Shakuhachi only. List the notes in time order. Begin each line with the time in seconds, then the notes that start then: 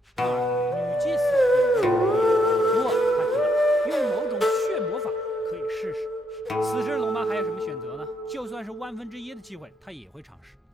0.18 B4
0.73 D5
1.46 B4
1.83 F4
2.18 A4
2.88 B4
3.38 D5
3.90 B4
4.40 A4
6.46 A4 B4